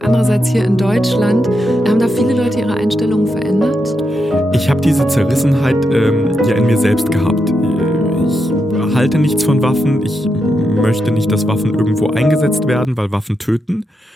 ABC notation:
X:1
M:3/4
L:1/16
Q:1/4=84
K:G#m
V:1 name="Felt piano"
d4- d c B A G B A2 | B8 c4 | d4 c4 A2 A2 | B8 A4 |
A4 G6 A2 | B8 d4 |]
V:2 name="Felt piano"
B,, B, D F F, B, D F F, B, D F | G,, A, D G D, A, D G D, A, D G | F,, A, C, C C, A, C, C C, A, C, C | G,, G, B, E E, G, B, E E, G, B, E |
G,, G, B, D D, G, B, D D, G, B, D | (3G,,2 D,2 G,2 (3A,2 D2 A,2 (3D,2 G,2 D,2 |]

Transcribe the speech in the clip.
andererseits hier in Deutschland? Haben da viele Leute ihre Einstellungen verändert? Ich habe diese Zerrissenheit ähm, ja in mir selbst gehabt. Ich halte nichts von Waffen. Ich möchte nicht, dass Waffen irgendwo eingesetzt werden, weil Waffen töten.